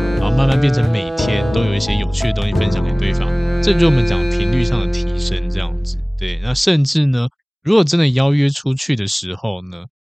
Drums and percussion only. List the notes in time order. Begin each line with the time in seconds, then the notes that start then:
0.17 cajon bass
0.52 cajon slap
0.83 cajon bass, cajon slap
1.19 cajon bass
1.53 cajon slap
1.87 cajon slap
2.22 cajon slap
2.42 cajon slap
2.55 cajon bass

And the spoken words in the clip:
然后慢慢变成每天都有一些有趣的东西分享给对方，这就我们讲频率上的提升，这样子，对，那甚至呢，如果真的邀约出去的时候呢，